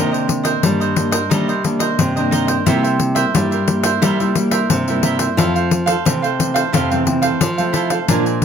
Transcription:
Already playing: nylon-string guitar C3 D#3 A#3 D4, cavaquinho D#4 A#4 C5 D#5
0.12 cavaquinho A#4 C5 D#5, pandeiro
0.27 muted cavaquinho stroke, pandeiro
0.43 cavaquinho A#4 C5 D#5, pandeiro
0.63 nylon-string guitar G2 D#3 G3 A#3 D4, pandeiro
0.80 cavaquinho A#4 C5 D#5, pandeiro
0.96 nylon-string guitar D#3 A#3 D4, pandeiro
1.11 cavaquinho A#4 C5 D#5, pandeiro
1.30 nylon-string guitar C3 D#3 G3 A#3 D4, cavaquinho D#4 A#4 C5 D#5, pandeiro
1.48 cavaquinho A#4 C5 D#5, pandeiro
1.64 nylon-string guitar D#3 A#3 D4, muted cavaquinho stroke, pandeiro
1.79 cavaquinho A#4 C5 D#5, pandeiro
1.99 nylon-string guitar G2 C3, pandeiro
2.16 nylon-string guitar D#3 A#3 D4, cavaquinho A#4 C5 D#5, pandeiro
2.31 cavaquinho D#4 A#4 C5 D#5, pandeiro
2.47 cavaquinho A#4 C5 D#5, pandeiro
2.66 nylon-string guitar C3 G3 A#3 E4, cavaquinho E4 A#4 C5 E5, pandeiro
2.83 cavaquinho A#4 C5 E5, pandeiro
2.99 muted cavaquinho stroke, pandeiro
3.15 cavaquinho A#4 C5 E5, pandeiro
3.34 nylon-string guitar G2 G3 A#3 E4, pandeiro
3.51 cavaquinho A#4 C5 E5, pandeiro
3.68 nylon-string guitar G3 A#3 E4, pandeiro
3.83 cavaquinho A#4 C5 E5, pandeiro
4.02 nylon-string guitar C3 G3, cavaquinho E4 A#4 C5 E5, pandeiro
4.20 nylon-string guitar G3 A#3 E4, cavaquinho A#4 C5 E5, pandeiro
4.35 nylon-string guitar G3 A#3 E4, muted cavaquinho stroke, pandeiro
4.51 cavaquinho A#4 C5 E5, pandeiro
4.70 nylon-string guitar G2 C3, pandeiro
4.88 nylon-string guitar G3 A#3 E4, cavaquinho A#4 C5 E5, pandeiro
5.03 cavaquinho E4 A#4 C5 E5, pandeiro
5.19 cavaquinho A#4 C5 E5, pandeiro
5.37 nylon-string guitar F2 F3 A3 C4, cavaquinho E4 A4 C5 F5, pandeiro
5.55 cavaquinho A4 C5 F5, pandeiro
5.71 muted cavaquinho stroke, pandeiro
5.86 cavaquinho A4 C5 F5, pandeiro
6.05 nylon-string guitar C3 E3 A3 C4, pandeiro
6.22 cavaquinho A4 C5 F5, pandeiro
6.39 nylon-string guitar E3 A3 C4, pandeiro
6.54 cavaquinho A4 C5 F5, pandeiro
6.72 nylon-string guitar F2 C3, cavaquinho E4 A4 C5 F5, pandeiro
6.90 nylon-string guitar E3 A3 C4, cavaquinho A4 C5 F5, pandeiro
7.05 nylon-string guitar E3 A3 C4, muted cavaquinho stroke, pandeiro
7.22 cavaquinho A4 C5 F5, pandeiro
7.41 nylon-string guitar C3 F3, pandeiro
7.58 nylon-string guitar A3 C4, cavaquinho A4 C5 F5, pandeiro
7.73 cavaquinho E4 A4 C5 F5, pandeiro
7.90 cavaquinho A4 C5 F5, pandeiro
8.08 nylon-string guitar A#2 F3 G#3 D4, cavaquinho D4 A#4 D5 G#5, pandeiro
8.26 cavaquinho A#4 D5 G#5, pandeiro

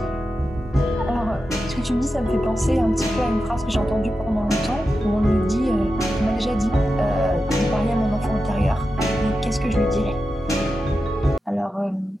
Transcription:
Already playing: sub bass E1, grand piano G#3 G#4
0.00 grand piano B3 E4 F#4
0.37 sub bass D1, mid tom
0.55 floor tom
0.73 sub bass E1, grand piano B2 G#3 B3 E4 G#4, ambient pad G#4 E5 B5, kick, floor tom, crash
0.77 marimba B4
1.30 sub bass E1, floor tom
1.48 sub bass E1, grand piano G#3 B3 E4 B4, snare
1.88 marimba G#4
2.24 grand piano G#3 B3 E4 F#4, marimba F#4, floor tom
2.61 marimba E4, kick
2.80 floor tom
2.98 grand piano G#3 B3 E4 G#4, snare
3.18 floor tom
3.56 floor tom
3.73 sub bass E1, grand piano E3 A3 C#4 E4 F#4, ambient pad A3 F#5 C#6, marimba A4, floor tom
4.30 sub bass E1, floor tom
4.48 grand piano A3 C#4 E4 F#4, snare
4.86 sub bass E1, marimba G#4, kick, floor tom
4.94 marimba A4
5.01 marimba G#4
5.22 grand piano A3 C#4 E4 G#4, marimba F#4, kick, floor tom
5.61 sub bass E1, marimba E4
5.80 floor tom
5.98 grand piano A3 C#4 E4 F#4, snare
6.17 floor tom
6.35 sub bass E1
6.55 floor tom
6.72 sub bass F#1, grand piano C#3 A3 C#4 F#4 A4, marimba A4, kick, floor tom
7.12 marimba C#5
7.30 sub bass F#1, floor tom
7.48 sub bass F#1, grand piano A3 C#4 F#4 A4, marimba B4, snare
7.88 marimba A4
8.23 grand piano A3 C#4 F#4 A4, floor tom
8.61 kick
8.80 floor tom
8.98 grand piano A3 C#4 F#4 A4, snare
9.17 floor tom
9.54 floor tom
9.73 sub bass E1, grand piano B2 B3 C#4 E4 G#4, marimba B4, ambient pad E5 G#5, floor tom
10.29 sub bass E1, floor tom
10.48 grand piano B3 C#4 E4 F#4, snare
10.55 grand piano G#4
10.85 sub bass E1, marimba G#4, kick, floor tom
11.06 marimba A4
11.23 grand piano B3 C#4 E4 F#4, marimba G#4, kick, floor tom

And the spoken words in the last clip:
Alors, ce que tu me dis, ça me fait penser un petit peu à une phrase que j'ai entendue pendant longtemps, où on me dit, euh, on m'a déjà dit euh, de parler à mon enfant intérieur. Et qu'est-ce que je lui dirais? Alors, euh,